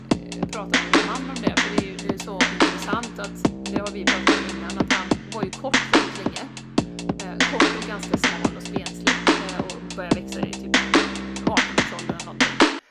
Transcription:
0.11 808-style bass A#1, kick, closed hi-hat
0.32 closed hi-hat
0.43 kick
0.53 closed hi-hat
0.74 snare, closed hi-hat
0.94 snare, closed hi-hat
1.15 closed hi-hat
1.36 closed hi-hat
1.47 kick
1.57 808-style bass A#1, snare, closed hi-hat
1.78 kick, closed hi-hat
1.99 closed hi-hat
2.09 kick
2.20 closed hi-hat
2.41 snare, closed hi-hat
2.61 snare, closed hi-hat
2.82 closed hi-hat
2.93 kick
3.03 closed hi-hat
3.24 closed hi-hat
3.45 808-style bass C2, kick, closed hi-hat
3.66 closed hi-hat
3.76 kick
3.86 closed hi-hat
4.07 snare, closed hi-hat
4.28 snare, closed hi-hat
4.49 closed hi-hat
4.70 closed hi-hat
4.80 kick
4.90 snare, closed hi-hat
5.11 808-style bass F1, kick, closed hi-hat
5.32 closed hi-hat
5.43 kick
5.53 closed hi-hat
5.74 snare, closed hi-hat
5.95 snare, closed hi-hat
6.15 closed hi-hat
6.26 kick
6.36 closed hi-hat
6.57 closed hi-hat
6.78 808-style bass A#1, kick, closed hi-hat
6.99 closed hi-hat
7.09 kick
7.20 closed hi-hat
7.40 snare, closed hi-hat
7.61 snare, closed hi-hat
7.82 closed hi-hat
8.03 closed hi-hat
8.14 kick
8.24 808-style bass A#1, snare, closed hi-hat
8.44 kick, closed hi-hat
8.65 closed hi-hat
8.76 kick
8.86 closed hi-hat
9.07 snare, closed hi-hat
9.28 snare, closed hi-hat
9.49 closed hi-hat
9.59 kick
9.70 closed hi-hat
9.90 closed hi-hat
10.11 808-style bass C2, kick, closed hi-hat
10.32 closed hi-hat
10.43 kick
10.53 closed hi-hat
10.74 snare, closed hi-hat
10.95 snare, closed hi-hat
11.15 closed hi-hat
11.36 closed hi-hat
11.47 kick
11.57 snare, closed hi-hat
11.78 808-style bass F1, kick, snare, closed hi-hat
11.99 closed hi-hat
12.09 kick
12.20 closed hi-hat
12.40 snare, closed hi-hat
12.61 snare, closed hi-hat

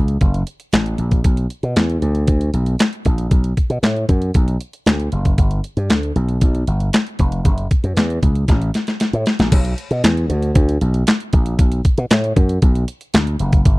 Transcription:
Already playing: slap bass C#2
0.08 closed hi-hat
0.21 slap bass F#1, kick, closed hi-hat
0.34 closed hi-hat
0.47 closed hi-hat
0.60 closed hi-hat
0.73 slap bass A1, snare, clap, closed hi-hat
0.86 closed hi-hat
0.98 slap bass A#1, closed hi-hat
1.11 kick, closed hi-hat
1.24 slap bass B1, kick, closed hi-hat
1.37 closed hi-hat
1.50 closed hi-hat
1.63 slap bass B2, closed hi-hat
1.76 slap bass E2, snare, clap, closed hi-hat
1.90 closed hi-hat
2.02 slap bass D2, closed hi-hat
2.15 closed hi-hat
2.27 slap bass D2, kick, closed hi-hat
2.41 closed hi-hat
2.54 slap bass B1, closed hi-hat
2.66 closed hi-hat
2.79 snare, clap, closed hi-hat
2.93 closed hi-hat
3.05 slap bass A#1, kick, closed hi-hat
3.18 closed hi-hat
3.31 slap bass B1, kick, closed hi-hat
3.44 closed hi-hat
3.57 kick, closed hi-hat
3.70 slap bass B2, closed hi-hat
3.83 slap bass A2, snare, clap, closed hi-hat
3.96 closed hi-hat
4.09 slap bass F#2, kick, closed hi-hat
4.22 closed hi-hat
4.34 slap bass B1, kick, closed hi-hat
4.48 closed hi-hat
4.61 closed hi-hat
4.73 closed hi-hat
4.86 slap bass D2, snare, clap, closed hi-hat
5.00 closed hi-hat
5.12 slap bass F#1, closed hi-hat
5.25 kick, closed hi-hat
5.38 slap bass G1, kick, closed hi-hat
5.51 closed hi-hat
5.64 closed hi-hat
5.77 slap bass G2, closed hi-hat
5.90 slap bass D2, snare, clap, closed hi-hat
6.03 closed hi-hat
6.16 slap bass B1, closed hi-hat
6.29 closed hi-hat
6.41 slap bass B1, kick, closed hi-hat
6.55 closed hi-hat
6.67 slap bass G1, closed hi-hat
6.80 closed hi-hat
6.93 snare, clap, closed hi-hat
7.07 closed hi-hat
7.19 slap bass F1, kick, closed hi-hat
7.32 closed hi-hat
7.45 slap bass F#1, kick, closed hi-hat
7.58 closed hi-hat
7.71 kick, closed hi-hat
7.84 slap bass F#2, closed hi-hat
7.97 slap bass E2, snare, clap, closed hi-hat
8.10 closed hi-hat
8.23 slap bass C#2, kick, closed hi-hat
8.35 closed hi-hat
8.48 slap bass A1, kick, snare, closed hi-hat
8.62 closed hi-hat
8.74 snare, closed hi-hat
8.87 snare, closed hi-hat
9.00 snare, closed hi-hat
9.13 slap bass A2, closed hi-hat
9.26 snare, closed hi-hat
9.39 slap bass A#1, snare, closed hi-hat
9.52 slap bass B1, kick, closed hi-hat, crash
9.65 closed hi-hat
9.78 closed hi-hat
9.91 slap bass B2, closed hi-hat
10.04 slap bass E2, snare, clap, closed hi-hat
10.17 closed hi-hat
10.30 slap bass D2, closed hi-hat
10.42 closed hi-hat
10.55 slap bass D2, kick, closed hi-hat
10.69 closed hi-hat
10.81 slap bass B1, closed hi-hat
10.94 closed hi-hat
11.07 snare, clap, closed hi-hat
11.20 closed hi-hat
11.33 slap bass A#1, kick, closed hi-hat
11.46 closed hi-hat
11.59 slap bass B1, kick, closed hi-hat
11.72 closed hi-hat
11.85 kick, closed hi-hat
11.98 slap bass B2, closed hi-hat
12.11 slap bass A2, snare, clap, closed hi-hat
12.24 closed hi-hat
12.36 slap bass F#2, kick, closed hi-hat
12.49 closed hi-hat
12.62 slap bass B1, kick, closed hi-hat
12.75 closed hi-hat
12.88 closed hi-hat
13.01 closed hi-hat
13.14 slap bass D2, snare, clap, closed hi-hat
13.27 closed hi-hat
13.39 slap bass F#1, closed hi-hat
13.53 kick, closed hi-hat
13.65 slap bass G1, kick, closed hi-hat

